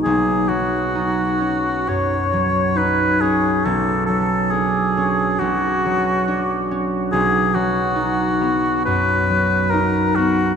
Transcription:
X:1
M:4/4
L:1/8
Q:1/4=68
K:B
V:1 name="Oboe"
G F3 c2 B G | =A A G2 F3 z | G F3 B2 A F |]
V:2 name="Harp"
[B,,,DF] F, D C F,, F, D C | B,,, F, =D C B,,, F, D C | B,,, F, D B, F,, F, D B, |]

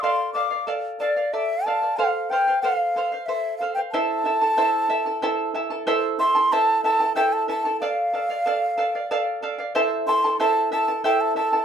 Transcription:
X:1
M:6/8
L:1/16
Q:3/8=62
K:Am
V:1 name="Quena"
c'2 d'2 z2 d2 e2 a2 | f2 g2 f4 e2 f g | a8- a2 z2 | z2 c'2 a2 a2 g a a2 |
f8- f2 z2 | z2 c'2 a2 a2 g a a2 |]
V:2 name="Charango"
[Adf]2 [Adf] [df] [Adf]2 [Adf] [df] [Ad]2 [Adf] [df] | [Acf]2 [Acf] [cf] [Acf]2 [Acf] [cf] [Ac]2 [Acf] [cf] | [EAcea]2 [EAea] [EAa] [EAcea]2 [EAea] [EAa] [EAcea]2 [EAea] [EAa] | [EAcea]2 [EAea] [EAa] [EAcea]2 [EAea] [EAa] [EAcea]2 [EAea] [EAa] |
[Adf]2 [Adf] [df] [Adf]2 [Adf] [df] [Adf]2 [Adf] [df] | [EAcea]2 [EAea] [EAa] [EAcea]2 [EAea] [EAa] [EAcea]2 [EAea] [EAa] |]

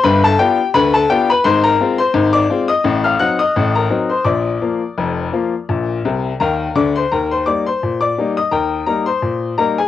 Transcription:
X:1
M:2/4
L:1/16
Q:"Swing 16ths" 1/4=85
K:Gm
V:1 name="Upright piano"
[=B=b] [Aa] [Gg]2 [Bb] [Aa] [Gg] [Bb] | [K:Eb] [cc'] [Bb]2 [cc']2 [dd']2 [ee']- | [ee'] [ff'] [^f^f'] [ee']2 [Bb]2 [cc'] | [dd']8- |
[dd']4 [Bfb]2 [dd'] [cc'] | [Bb] [cc'] [dd'] [cc']2 [dd']2 [ee'] | [Bgb]2 [Bb] [cc']3 [Bb] [Aa] |]
V:2 name="Upright piano" clef=bass
[G,,,G,,]2 [=B,DF]2 [D,,D,]2 [B,DF]2 | [K:Eb] [A,,,A,,]2 [A,CF]2 [A,,,A,,]2 [A,CF]2 | [=A,,,=A,,]2 [^F,CE]2 [A,,,A,,]2 [F,CE]2 | [B,,,B,,]2 [F,B,F]2 [F,,,F,,]2 [F,B,F]2 |
[B,,,B,,]2 [C,,C,]2 [E,,E,]2 [D,,D,]2 | E,,2 [G,B,E]2 B,,2 [G,B,E]2 | E,,2 [G,B,E]2 B,,2 [G,B,E]2 |]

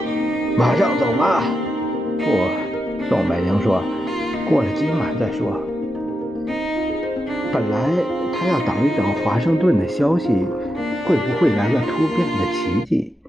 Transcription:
X:1
M:4/4
L:1/16
Q:1/4=112
K:Eb
V:1 name="Cello"
E4 D4 C6 z2 | E4 z2 D2 C6 F2 | E8 z8 | E4 z2 D2 C6 F2 |
E8 z8 | D6 E2 F8 |]
V:2 name="Felt piano"
B, C E G B B, C E G B B, C E G B B, | B, C E G B B, C E G B B, C E G B B, | B, C E G B B, C E G B B, C E G B B, | C E F A c C E F A c C E F A c C |
C E F A c C E F A c C E F A c C | B, D F G B B, D F G B B, D F G B B, |]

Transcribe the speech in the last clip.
马上走吗？不，宋美龄说：“过了今晚再说。”本来他要等一等华盛顿的消息，会不会来个突变的奇迹？